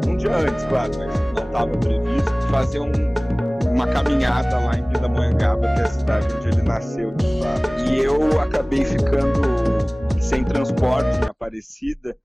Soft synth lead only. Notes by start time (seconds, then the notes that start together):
0.25 D#5
0.47 D#5
1.06 C#5
2.04 C#5
2.27 C#5
3.84 D#5
4.06 D#5
4.28 F#5
4.42 F#5
5.62 F5
6.06 D#5
6.21 C#5
6.29 C#5
7.42 D#5
7.64 D#5
8.23 C#5
9.21 C#5
9.43 C#5
10.99 D#5
11.22 D#5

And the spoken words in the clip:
um dia antes, claro, mas não estava previsto, fazer um, uma caminhada lá em Pindamonhangaba, que é a cidade onde ele nasceu de fato. E eu acabei ficando sem transporte em Aparecida